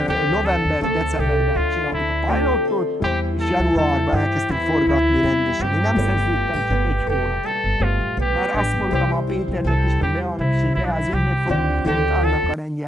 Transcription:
Already playing: grand piano F3 C4 D5
0.08 upright bass D2, twelve-string acoustic guitar D3 A4, trumpet G4
0.45 trumpet A4
0.65 upright bass E2
0.81 upright bass D2, twelve-string acoustic guitar A3, trumpet A4
1.18 upright bass C2, trumpet G4, twelve-string acoustic guitar A4
1.55 upright bass D2, twelve-string acoustic guitar D3, trumpet F4
1.92 upright bass D2, trumpet E4
2.27 twelve-string acoustic guitar A3, grand piano C4 F4 D5, trumpet G4
2.65 twelve-string acoustic guitar C4
3.00 upright bass E2, twelve-string acoustic guitar E3 C5, grand piano G3 E4 C5, trumpet G4
3.38 twelve-string acoustic guitar E4, trumpet A4
3.59 upright bass D2
3.75 upright bass E2, twelve-string acoustic guitar G3, trumpet A4
4.13 upright bass G2, trumpet G4, twelve-string acoustic guitar C5
4.49 upright bass E2, twelve-string acoustic guitar E3, trumpet E4
4.87 upright bass D2, trumpet E4
5.23 upright bass E2, twelve-string acoustic guitar G3
5.60 upright bass G2, twelve-string acoustic guitar C4, trumpet G4
5.94 upright bass G1, twelve-string acoustic guitar G3 A4, grand piano A3 G4
5.98 grand piano B4
6.33 twelve-string acoustic guitar F4
6.54 upright bass A1, twelve-string acoustic guitar G4
6.70 upright bass G1, twelve-string acoustic guitar B3
7.07 upright bass F1, trumpet G4, twelve-string acoustic guitar A4
7.43 twelve-string acoustic guitar G3, trumpet A4
7.64 upright bass G1
7.80 upright bass G1, grand piano A3 G4 B4, trumpet F4
8.01 upright bass A1
8.17 upright bass B1, twelve-string acoustic guitar B3, trumpet G4
8.54 upright bass A1, twelve-string acoustic guitar D4, trumpet G4
8.74 upright bass G1
8.89 upright bass C2, twelve-string acoustic guitar C3 C5, grand piano G3 E4
8.93 trumpet G4, grand piano C5
9.27 twelve-string acoustic guitar E4
9.48 upright bass B1
9.64 upright bass C2, twelve-string acoustic guitar G3, trumpet A4
10.01 upright bass E2, trumpet G4, twelve-string acoustic guitar C5
10.39 upright bass C2, trumpet E4
10.75 upright bass B1, trumpet E4
10.84 trumpet D4
10.92 trumpet E4
11.11 upright bass C2, twelve-string acoustic guitar G3, trumpet G4
11.47 upright bass D2, twelve-string acoustic guitar D3, grand piano C4 F4, trumpet G4
11.51 grand piano D5
11.85 upright bass D2, twelve-string acoustic guitar D3 A4, trumpet G4
12.21 twelve-string acoustic guitar F4, trumpet A4
12.43 upright bass E2

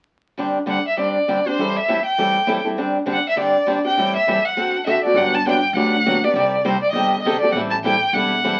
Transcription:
0.37 steel-string acoustic guitar D3 G3 C4 D4 G4
0.66 steel-string acoustic guitar D3 G3 C4 D4 G4, violin F#5
0.87 violin E5
0.97 steel-string acoustic guitar D3 G3 C4 D4 G4, violin D5
1.28 steel-string acoustic guitar D3 G3 C4 D4 G4
1.46 steel-string acoustic guitar C4 D4 G4, violin C5
1.58 steel-string acoustic guitar A2 E3 G3 C4 E4 A4
1.76 violin E5
1.88 steel-string acoustic guitar A2 E3 G3 C4 E4 A4
2.05 violin G5
2.18 steel-string acoustic guitar A2 E3 G3 C4 E4 A4
2.47 steel-string acoustic guitar A2 E3 G3 C4 E4 A4
2.65 steel-string acoustic guitar G3 C4 E4 A4
2.78 steel-string acoustic guitar D3 G3 C4 D4 G4
3.06 steel-string acoustic guitar D3 G3 C4 D4 G4
3.12 violin F#5
3.29 violin E5
3.36 steel-string acoustic guitar D3 G3 C4 D4 G4, violin D5
3.66 steel-string acoustic guitar D3 G3 C4 D4 G4
3.85 steel-string acoustic guitar C4 D4 G4, violin G5
3.97 steel-string acoustic guitar A2 E3 G3 C4 E4 A4
4.16 violin E5
4.27 steel-string acoustic guitar A2 E3 G3 C4 E4 A4
4.45 violin F#5
4.57 steel-string acoustic guitar D3 A3 C4 F#4 A4
4.86 steel-string acoustic guitar D3 A3 C4 F#4 A4, violin E5
5.04 steel-string acoustic guitar C4 F#4 A4, violin D5
5.14 upright bass G1, steel-string acoustic guitar D3 F#3 B3 D4 G4, violin F#5
5.34 violin A5
5.46 steel-string acoustic guitar D3 F#3 B3 D4 G4, violin G5
5.73 upright bass D2, steel-string acoustic guitar D3 F#3 B3 D4 G4, violin F#5
6.06 steel-string acoustic guitar D3 F#3 B3 D4 G4
6.24 steel-string acoustic guitar B3 D4 G4, violin D5
6.33 upright bass C2, steel-string acoustic guitar C3 D#3 G3 C4 G4 A4
6.65 steel-string acoustic guitar C3 D#3 G3 C4 G4 A4, violin C5
6.82 violin D5
6.91 upright bass G1, steel-string acoustic guitar C3 D#3 C4 G4, violin D#5
6.96 steel-string acoustic guitar G3 A4
7.22 steel-string acoustic guitar C3 D#3 G3 C4, violin D#5
7.26 steel-string acoustic guitar G4 A4
7.40 steel-string acoustic guitar G3 C4 G4 A4, violin D5
7.52 upright bass A1, steel-string acoustic guitar E3, violin F#5
7.56 steel-string acoustic guitar G3 C4 E4 A4
7.70 violin A5
7.84 steel-string acoustic guitar E3 G3 C4 E4 A4, violin G5
8.13 upright bass E1, steel-string acoustic guitar E3 G3 C4 E4 A4, violin F#5
8.44 steel-string acoustic guitar E3 G3 C4 E4 A4

